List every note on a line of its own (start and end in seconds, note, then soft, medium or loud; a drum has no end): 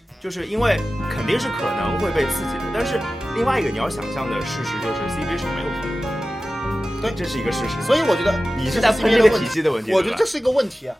0.57 1.14 G#1 medium
0.57 0.77 D#3 medium
0.57 0.77 G#3 medium
0.57 0.78 C4 medium
0.57 0.78 D#4 medium
0.57 0.76 G#4 medium
0.78 0.98 C4 soft
0.78 0.98 D#4 soft
0.78 0.97 G#4 soft
0.78 1.17 C5 medium
0.98 1.37 D#3 medium
0.98 1.38 G#3 medium
0.98 1.38 C4 medium
0.98 1.38 D#4 medium
0.98 1.24 F4 medium
0.98 1.38 G#4 medium
1.18 1.75 A#1 medium
1.18 1.57 F4 medium
1.23 1.42 D#4 medium
1.38 1.60 A#4 medium
1.38 muted nylon-string guitar stroke medium
1.58 1.78 G#3 soft
1.58 1.98 C#4 medium
1.58 1.78 C#4 soft
1.58 1.78 F4 soft
1.58 1.98 G#4 medium
1.78 2.74 F1 medium
1.78 1.98 F3 medium
1.78 1.98 G#3 medium
1.78 1.99 C#4 medium
1.78 1.97 F4 medium
1.98 2.19 G#3 soft
1.98 2.19 C#4 soft
1.98 2.19 D#4 medium
1.98 2.18 F4 soft
1.98 2.19 G#4 medium
2.19 2.39 C3 medium
2.19 2.39 D#3 medium
2.19 2.39 G#3 medium
2.19 2.59 C4 medium
2.19 2.39 C4 medium
2.19 2.38 F4 medium
2.19 2.33 A#4 medium
2.34 2.43 A#4 medium
2.40 2.60 G#3 soft
2.40 2.59 C4 soft
2.40 2.59 F4 soft
2.40 2.81 G#4 medium
2.60 2.99 C3 medium
2.60 2.99 D#3 medium
2.60 3.00 G#3 medium
2.60 3.00 C4 medium
2.60 2.79 D#4 medium
2.60 3.00 F4 medium
2.80 3.18 D#2 medium
2.80 3.00 C#4 medium
2.80 3.00 G4 medium
3.00 3.11 F4 medium
3.00 3.20 A#4 medium
3.00 muted nylon-string guitar stroke soft
3.20 3.39 A#1 medium
3.20 3.39 G3 soft
3.20 3.40 C#4 soft
3.20 3.59 D#4 medium
3.20 3.39 G4 soft
3.20 3.60 G4 medium
3.39 4.36 G#1 medium
3.39 3.59 D#3 medium
3.39 3.60 G3 medium
3.39 3.60 C#4 medium
3.39 3.59 G4 medium
3.60 3.80 G3 soft
3.60 3.80 C#4 soft
3.60 3.80 G4 soft
3.60 4.00 G#4 medium
3.80 4.00 D#3 medium
3.80 4.00 G#3 medium
3.80 4.00 C4 medium
3.80 4.00 D#4 medium
3.80 3.98 G#4 medium
4.00 4.19 C4 soft
4.00 4.20 D#4 soft
4.00 4.20 G#4 soft
4.00 4.41 C5 medium
4.19 4.60 D#3 medium
4.19 4.60 G#3 medium
4.19 4.60 C4 medium
4.19 4.60 D#4 medium
4.19 4.61 G#4 medium
4.25 4.46 F4 medium
4.40 4.97 A#1 medium
4.40 4.80 F4 medium
4.45 4.63 D#4 medium
4.60 muted nylon-string guitar stroke medium
4.64 4.86 A#4 medium
4.81 5.01 G#3 soft
4.81 5.01 C#4 soft
4.81 5.21 C#4 medium
4.81 5.01 F4 soft
4.81 5.23 G#4 medium
5.01 5.97 F1 medium
5.01 5.21 F3 medium
5.01 5.21 G#3 medium
5.01 5.21 C#4 medium
5.01 5.20 F4 medium
5.21 5.41 G#3 soft
5.21 5.41 C#4 soft
5.21 5.41 D#4 medium
5.21 5.41 F4 soft
5.26 5.34 G#4 medium
5.41 5.61 C3 medium
5.41 5.61 D#3 medium
5.41 5.61 G#3 medium
5.41 5.81 C4 medium
5.41 5.62 C4 medium
5.41 5.60 F4 medium
5.41 5.62 A#4 medium
5.61 5.81 G#3 soft
5.61 5.82 C4 soft
5.61 5.81 F4 soft
5.61 6.01 A#4 medium
5.81 6.21 C3 medium
5.81 6.21 D#3 medium
5.81 6.22 G#3 medium
5.81 6.22 C4 medium
5.81 6.02 D#4 medium
5.81 6.22 F4 medium
6.02 6.40 D#2 medium
6.02 6.22 C#4 medium
6.02 6.25 G#4 medium
6.22 6.46 G4 medium
6.22 6.42 A#4 medium
6.22 muted nylon-string guitar stroke soft
6.42 6.62 A#1 medium
6.42 6.62 G3 soft
6.42 6.62 C#4 soft
6.42 6.82 G4 medium
6.42 6.62 G4 soft
6.42 6.84 A#4 medium
6.62 7.58 G#1 medium
6.62 6.82 D#3 medium
6.62 6.83 G3 medium
6.62 6.82 C#4 medium
6.62 6.81 G4 medium
6.82 7.03 G3 soft
6.82 7.03 C#4 soft
6.82 7.02 G4 soft
6.82 7.23 G#4 medium
7.03 7.23 D#3 medium
7.03 7.23 G#3 medium
7.03 7.23 C4 medium
7.03 7.24 D#4 medium
7.03 7.22 G#4 medium
7.24 7.43 C4 soft
7.24 7.44 D#4 soft
7.24 7.43 G#4 soft
7.24 7.63 C5 medium
7.43 7.83 D#3 medium
7.43 7.83 G#3 medium
7.43 7.84 C4 medium
7.43 7.84 D#4 medium
7.43 7.65 G4 medium
7.43 7.84 G#4 medium
7.64 8.21 A#1 medium
7.64 7.85 F4 medium
7.64 8.03 F4 medium
7.83 8.04 C5 loud
7.83 muted nylon-string guitar stroke medium
8.03 8.24 G#3 soft
8.03 8.44 C#4 medium
8.03 8.24 C#4 soft
8.03 8.24 F4 soft
8.03 8.44 A#4 medium
8.24 9.19 F1 medium
8.24 8.44 F3 medium
8.24 8.44 G#3 medium
8.24 8.44 C#4 medium
8.24 8.42 F4 medium
8.44 8.65 G#3 soft
8.44 8.64 C#4 soft
8.44 8.64 D#4 medium
8.44 8.64 F4 soft
8.44 8.63 A#4 medium
8.65 8.84 C3 medium
8.65 8.84 D#3 medium
8.65 8.85 G#3 medium
8.65 9.04 C4 medium
8.65 8.85 C4 medium
8.65 8.84 F4 medium
8.85 9.05 G#3 soft
8.85 9.05 C4 soft
8.85 9.04 F4 soft
9.05 9.45 C3 medium
9.05 9.45 D#3 medium
9.05 9.45 G#3 medium
9.05 9.46 C4 medium
9.05 9.25 D#4 medium
9.05 9.46 F4 medium
9.05 9.25 G4 medium
9.24 9.54 D#2 medium
9.24 9.45 C#4 medium
9.24 9.47 F4 medium
9.46 9.54 A#4 medium
9.46 9.54 C5 medium
9.46 muted nylon-string guitar stroke medium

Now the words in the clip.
就是因为肯定是可能会被刺激的。但是另外一个你要想象的事实就是 CBA 是没有什么人 对这是一个事实。所以我觉得你是在喷 CBA 这个体的问题，系的问题，我觉得这是一个问题啊。